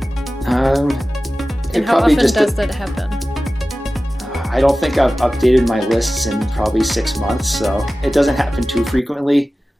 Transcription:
Already playing: fm bass B1, ambient pad C#4 G#4 C#5 G#5
0.02 kick, claves, shaker
0.16 synth pluck C#4, shaker
0.27 fm bass G#1, synth pluck B3, closed hi-hat, shaker
0.41 fm bass B1, shaker
0.51 kick, shaker
0.64 fm bass C#2, synth pluck C#4, shaker
0.76 closed hi-hat, shaker
0.90 fm bass C#2, synth pluck D#4, closed hi-hat, percussion blips, claves, shaker
1.00 kick, shaker
1.15 synth pluck C#5, shaker
1.24 fm bass C#2, closed hi-hat, shaker
1.39 fm bass C#2, synth pluck C#4, percussion blips, shaker
1.49 synth pluck B3, kick, shaker
1.63 fm bass C#2, closed hi-hat, shaker
1.73 closed hi-hat, claves, shaker
1.89 synth pluck C#4, shaker
1.99 kick, shaker
2.13 synth pluck D#4, shaker
2.23 fm bass C#2, closed hi-hat, shaker
2.37 synth pluck C#5, shaker
2.48 kick, shaker
2.62 fm bass C#2, synth pluck C#4, claves, shaker
2.72 synth pluck B3, kick, closed hi-hat, shaker
2.86 fm bass C#2, closed hi-hat, percussion blips, shaker
2.97 kick, shaker
3.12 synth pluck C#4, shaker
3.21 fm bass C#2, closed hi-hat, shaker
3.36 fm bass C#2, synth pluck D#4, percussion blips, shaker
3.46 kick, claves, shaker
3.61 fm bass E2, synth pluck C#5, closed hi-hat, shaker
3.70 synth pluck B3, closed hi-hat, shaker
3.85 fm bass G#1, synth pluck C#5, shaker
3.96 synth pluck B3, kick, shaker
4.10 shaker
4.20 closed hi-hat, shaker
4.35 fm bass E2, synth pluck B3, claves, shaker
4.44 kick, claves, shaker
4.59 fm bass C#2, synth pluck D#4, shaker
4.69 closed hi-hat, shaker
4.84 fm bass C#2, synth pluck C#4, closed hi-hat, percussion blips, shaker
4.94 kick, clap, shaker
5.08 synth pluck C#4, shaker
5.18 fm bass C#2, synth pluck B3, closed hi-hat, shaker
5.33 fm bass C#2, percussion blips, claves, shaker
5.43 kick, shaker
5.57 fm bass C#2, synth pluck C#4, closed hi-hat, shaker
5.67 closed hi-hat, shaker
5.82 synth pluck D#4, shaker
5.92 kick, clap, shaker
6.06 synth pluck C#4, shaker
6.17 fm bass C#2, closed hi-hat, claves, shaker
6.31 synth pluck C#4, shaker
6.41 synth pluck B3, kick, shaker
6.55 fm bass C#2, shaker
6.66 kick, closed hi-hat, shaker
6.80 fm bass C#2, synth pluck C#4, closed hi-hat, percussion blips, shaker
6.91 kick, clap, shaker
7.05 synth pluck D#4, claves, shaker
7.15 fm bass C#2, closed hi-hat, shaker
7.29 fm bass C#2, synth pluck C#4, percussion blips, shaker
7.39 kick, shaker
7.54 fm bass G#1, synth pluck C#4, closed hi-hat, shaker
7.64 fm bass C#2, synth pluck B3, closed hi-hat, shaker
7.79 fm bass B1, shaker
7.89 kick, clap, claves, shaker
8.03 synth pluck C#4, shaker
8.13 fm bass G#1, closed hi-hat, shaker
8.28 fm bass B1, synth pluck D#4, shaker
8.38 kick, shaker
8.52 fm bass C#2, synth pluck C#4, shaker
8.62 closed hi-hat, shaker
8.77 fm bass C#2, synth pluck C#4, closed hi-hat, percussion blips, claves, shaker
8.87 synth pluck B3, kick, clap, shaker

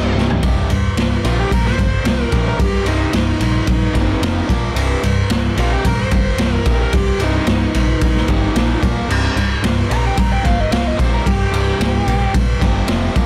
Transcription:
Already playing: picked electric bass C1, distorted electric guitar C2 G2 C3 G3 D#4, lead electric guitar D#5
0.15 picked electric bass C1, distorted electric guitar C2 G2 C3, snare
0.30 floor tom
0.42 picked electric bass C1, distorted electric guitar C2 G2 C3, kick, ride
0.70 picked electric bass C1, distorted electric guitar C2 G2, ride
0.97 picked electric bass C1, distorted electric guitar C2 G2, snare, ride
1.24 picked electric bass A#1, distorted electric guitar C2 G2 C3, lead electric guitar F4, ride
1.39 lead electric guitar G4
1.50 picked electric bass A#1, distorted electric guitar C2 G2, lead electric guitar A#4, kick, ride
1.66 lead electric guitar C5, snare
1.78 picked electric bass G1, distorted electric guitar C2 G2, kick, ride
2.04 picked electric bass C1, distorted electric guitar C2 G2, snare, ride
2.21 lead electric guitar A#4
2.31 picked electric bass A#1, distorted electric guitar C2 G2 C3, kick, ride
2.48 lead electric guitar A#4
2.59 picked electric bass C1, distorted electric guitar C2 G2, lead electric guitar G4, kick, ride
2.85 picked electric bass C1, distorted electric guitar C2 G2 C3, lead electric guitar D#4, ride
3.13 picked electric bass C1, distorted electric guitar C2 G2, snare, ride
3.40 picked electric bass A#1, distorted electric guitar C2 G2, ride
3.66 picked electric bass A#1, distorted electric guitar C2 G2, kick, ride
3.93 picked electric bass G1, distorted electric guitar C2 G2 C3, kick, snare, ride
4.21 picked electric bass F1, distorted electric guitar F2 C3 F3, snare, ride
4.47 picked electric bass A#1, distorted electric guitar A#2 F3 A#3, kick, ride
4.74 picked electric bass C1, distorted electric guitar C2 G2 C3, ride
5.03 picked electric bass C1, distorted electric guitar C2 G2, ride
5.30 picked electric bass C1, distorted electric guitar C2 G2, snare, ride
5.56 picked electric bass A#1, distorted electric guitar C2 G2 C3, lead electric guitar F4, ride
5.72 lead electric guitar G4
5.84 picked electric bass A#1, distorted electric guitar C2 G2, lead electric guitar A#4, kick, ride
5.99 lead electric guitar C5
6.11 picked electric bass G1, distorted electric guitar C2 G2, kick, ride
6.38 picked electric bass C1, distorted electric guitar C2 G2, snare, ride
6.54 lead electric guitar A#4
6.66 picked electric bass A#1, distorted electric guitar C2 G2 C3, kick, ride
6.82 lead electric guitar A#4
6.93 picked electric bass C1, distorted electric guitar C2 G2, lead electric guitar G4, kick, ride
7.19 picked electric bass C1, distorted electric guitar C2 G2 C3, ride
7.23 lead electric guitar D#4
7.47 picked electric bass C1, distorted electric guitar C2 G2, snare, ride
7.74 picked electric bass A#1, distorted electric guitar C2 G2, ride
8.01 picked electric bass A#1, distorted electric guitar C2 G2, kick, ride
8.16 snare
8.28 picked electric bass G1, distorted electric guitar C2 G2 C3, kick, ride
8.55 picked electric bass A#1, distorted electric guitar A#2 F3 A#3, snare, ride
8.82 picked electric bass A#1, distorted electric guitar A#2 F3 A#3, kick, ride
9.08 picked electric bass C1, distorted electric guitar C2 G2 C3, crash
9.36 picked electric bass C1, distorted electric guitar C2 G2, ride
9.63 picked electric bass C1, distorted electric guitar C2 G2, snare, ride
9.89 picked electric bass A#1, distorted electric guitar C2 G2 C3, lead electric guitar A#5, ride
10.06 lead electric guitar G5
10.16 picked electric bass A#1, distorted electric guitar C2 G2, lead electric guitar A#5, kick, ride
10.33 lead electric guitar G5
10.43 picked electric bass G1, distorted electric guitar C2 G2, lead electric guitar F5, kick, snare, ride
10.60 lead electric guitar D#5
10.71 picked electric bass C1, distorted electric guitar C2 G2, lead electric guitar F5, snare, ride
10.87 lead electric guitar D#5
10.97 picked electric bass A#1, distorted electric guitar C2 G2 C3, lead electric guitar C5, kick, ride
11.14 lead electric guitar A#4
11.24 picked electric bass C1, distorted electric guitar C2 G2, lead electric guitar G4, kick, ride
11.52 picked electric bass C1, distorted electric guitar C2 G2 C3, ride
11.80 picked electric bass C1, distorted electric guitar C2 G2, snare, ride
12.06 picked electric bass A#1, distorted electric guitar C2 G2, ride
12.34 picked electric bass A#1, distorted electric guitar C2 G2, kick, ride
12.60 picked electric bass G1, distorted electric guitar C2 G2 C3, kick, snare, ride
12.88 picked electric bass F1, distorted electric guitar F2 C3 F3, snare, ride
13.15 picked electric bass A#1, distorted electric guitar A#2 F3 A#3, kick, ride

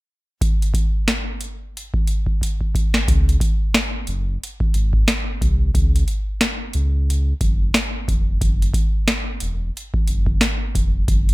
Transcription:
0.41 kick, closed hi-hat
0.62 closed hi-hat
0.74 kick, closed hi-hat
1.08 snare, closed hi-hat
1.41 closed hi-hat
1.77 closed hi-hat
1.94 kick
2.07 closed hi-hat
2.26 kick
2.41 kick, closed hi-hat
2.61 kick
2.75 kick, closed hi-hat
2.94 snare
3.08 sub bass C#2, kick, closed hi-hat
3.29 closed hi-hat
3.40 kick, closed hi-hat
3.74 snare, closed hi-hat
4.07 sub bass F#1, closed hi-hat
4.43 closed hi-hat
4.60 kick
4.74 sub bass G#1, closed hi-hat
4.93 kick
5.08 snare, closed hi-hat
5.41 sub bass C2, kick, closed hi-hat
5.75 sub bass C#2, kick, closed hi-hat
5.96 closed hi-hat
6.08 closed hi-hat
6.41 snare, closed hi-hat
6.73 sub bass C#2, closed hi-hat
7.10 closed hi-hat
7.41 sub bass F#1, kick, closed hi-hat
7.74 snare, closed hi-hat
8.08 sub bass F1, kick, closed hi-hat
8.41 sub bass F#1, kick, closed hi-hat
8.62 closed hi-hat
8.74 kick, closed hi-hat
9.08 snare, closed hi-hat
9.40 sub bass E1, closed hi-hat
9.77 closed hi-hat
9.94 kick
10.08 sub bass F#1, closed hi-hat
10.26 kick
10.41 snare, closed hi-hat
10.75 sub bass F1, kick, closed hi-hat
11.08 sub bass F#1, kick, closed hi-hat
11.29 closed hi-hat

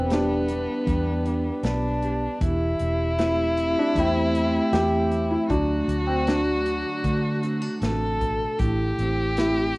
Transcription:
Already playing: fingered electric bass E1, steel-string acoustic guitar E3 D4, felt piano G3 C4, violin B3
0.10 vibraphone B3 D4 G4, felt piano D4, steel-string acoustic guitar G4, snare, closed hi-hat
0.14 felt piano G3
0.48 vibraphone D4, steel-string acoustic guitar D4, closed hi-hat
0.87 fingered electric bass E2, steel-string acoustic guitar G3, vibraphone B3, kick, closed hi-hat
1.25 vibraphone D4, steel-string acoustic guitar D4, closed hi-hat
1.63 fingered electric bass B1, vibraphone B3, violin D4, steel-string acoustic guitar B4, snare, closed hi-hat
2.02 steel-string acoustic guitar G4, closed hi-hat
2.41 fingered electric bass E1, steel-string acoustic guitar E3, violin E4, vibraphone E4 G4, kick, closed hi-hat
2.79 fingered electric bass E1, steel-string acoustic guitar C4, closed hi-hat
3.18 vibraphone A3 C4 G4, steel-string acoustic guitar C4, felt piano E4, snare, closed hi-hat
3.57 vibraphone C4, steel-string acoustic guitar C4, closed hi-hat
3.79 felt piano D4
3.95 fingered electric bass E2, steel-string acoustic guitar A3, vibraphone A3, felt piano E4, kick, closed hi-hat
4.00 felt piano C4
4.34 vibraphone C4, steel-string acoustic guitar C4, closed hi-hat
4.72 fingered electric bass E2, vibraphone A3, felt piano G4, snare, closed hi-hat
5.11 steel-string acoustic guitar E3, closed hi-hat
5.31 felt piano E4
5.48 fingered electric bass D2, steel-string acoustic guitar D3, felt piano F#3 D4, vibraphone A3 F#4, violin F#4, kick, closed hi-hat
5.88 fingered electric bass D2, steel-string acoustic guitar D4, closed hi-hat
6.07 felt piano C4
6.27 felt piano F#3 D4, vibraphone A3 D4 F#4, snare, closed hi-hat
6.65 vibraphone D4, steel-string acoustic guitar D4, closed hi-hat
7.03 fingered electric bass D3, vibraphone A3, steel-string acoustic guitar A3, kick, closed hi-hat
7.42 steel-string acoustic guitar C4, vibraphone D4, closed hi-hat
7.62 steel-string acoustic guitar D4
7.80 fingered electric bass A1, steel-string acoustic guitar C3, vibraphone A3, violin A4, snare, closed hi-hat
8.20 steel-string acoustic guitar B2, kick, closed hi-hat
8.58 fingered electric bass A1, steel-string acoustic guitar A2, vibraphone E4 G4, violin G4, kick, closed hi-hat
8.99 fingered electric bass A1, steel-string acoustic guitar C4, closed hi-hat
9.37 vibraphone A3 C4 G4, steel-string acoustic guitar C4, felt piano E4, snare, closed hi-hat

